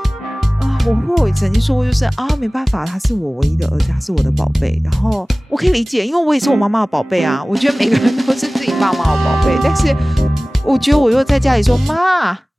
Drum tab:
CC |------------------------------------------------|------------------------------------------------|------------------------------------------------|x-----------------------------------------------|
HH |x-----x--x--x-----x--x--x-----x--x--x-----x--x--|x-----x--x--x-----x--x--x-----x--x--x-----x--x--|------------------------------------------------|------x--x--x-----x--x--x-----x--x--x-----o--x--|
SD |------------r-----------------------r-----------|------------r-----------------r-----r-----------|------------------------o-o-o-o-o-o-o-o-o-o-o-o-|------------r-----------------------r-----------|
BD |o-----o-----o-----o-----o-----o-----o-----o-----|o-----o-----o-----o-----o-----o-----o-----o-----|------------------------------------------------|o-----o-----o-----o-----o-----o-----o-----o-----|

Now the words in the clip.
啊，我婆婆曾经说过，就是啊，没办法，他是我唯一的儿子，他是我的宝贝。然后我可以理解，因为我也是我妈妈的宝贝啊。我觉得每个人都是自己爸妈的宝贝，但是我觉得我又在家里说妈。